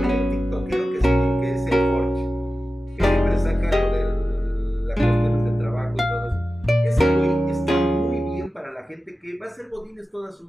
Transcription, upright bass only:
0.00 0.64 G#1 medium
0.69 muted upright bass stroke soft
1.00 2.95 B1 medium
3.00 4.94 F1 medium
4.98 6.26 A#1 medium
6.31 6.61 F2 soft
6.64 6.94 A#2 medium
6.97 8.46 D#2 medium

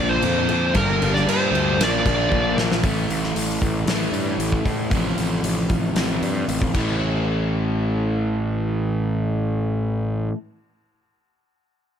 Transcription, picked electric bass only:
0.00 0.20 A#1 medium
0.23 0.47 F2 medium
0.50 0.73 F2 medium
0.74 0.98 G1 medium
1.01 1.24 G1 medium
1.27 1.50 G2 loud
1.51 1.75 D2 medium
1.78 2.02 A#1 medium
2.05 2.28 A#1 medium
2.31 2.54 A#1 medium
2.56 2.80 A#1 medium
2.83 3.04 A1 medium
3.09 3.30 A1 medium
3.36 3.57 A1 medium
3.62 3.83 A1 medium
3.86 4.08 A1 medium
4.12 4.34 G2 medium
4.38 4.60 A1 medium
4.65 4.87 A2 medium
4.90 5.12 A1 medium
5.17 5.39 A1 medium
5.43 5.65 A1 medium
5.69 5.91 A1 medium
5.95 6.17 A1 medium
6.22 6.43 G2 medium
6.48 6.70 A1 medium
6.74 10.29 A1 medium

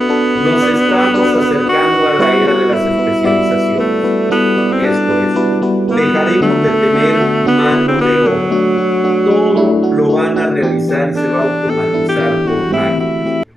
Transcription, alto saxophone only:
0.00 1.68 B3 loud
1.69 2.17 F#4 loud
2.21 2.45 F#4 loud
2.48 2.75 F#4 loud
2.73 3.25 E4 loud
3.26 3.75 E4 loud
3.79 4.28 A3 loud
4.31 4.73 B3 loud
4.72 4.87 C4 medium
4.85 5.63 D4 medium
5.90 6.38 B3 loud
6.42 7.43 A3 loud
7.48 7.84 B3 loud
7.88 7.99 C4 medium
8.01 8.29 B3 loud
8.27 10.10 F#3 loud
11.16 11.71 D4 medium
11.69 12.08 A4 loud
12.08 12.49 G4 medium
12.47 12.73 F#4 medium
12.73 12.97 E4 loud
13.00 13.43 E4 medium

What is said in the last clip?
nos estamos acercando a la era de las especializaciones. Esto es, dejaremos de tener mano de obra. Todo lo van a realizar y se va a automatizar por máquinas.